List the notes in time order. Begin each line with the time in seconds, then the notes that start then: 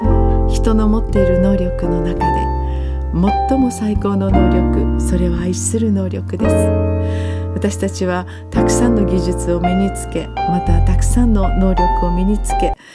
Already playing: A#5
0.01 F1 A3 C4
0.08 E4 G4
1.09 E1
1.16 C5
1.83 D4 F4 A4
2.16 C2
2.21 A5
3.27 G5
3.59 F2
3.95 G2
4.29 C2 A#3 D4
4.34 D#4 F4 F5
5.36 F#2
6.39 F2 A3 C#4
6.45 D#4 D#5
6.50 G#4
8.54 A#1 A3 C4 D4 F4
9.64 F5
10.37 G5
10.66 F1
11.43 F5
11.77 A5
12.50 G5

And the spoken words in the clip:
人の持っている能力の中で最も最高の能力それは愛する能力です。私たちはたくさんの技術を身につけまたたくさんの能力を身につけ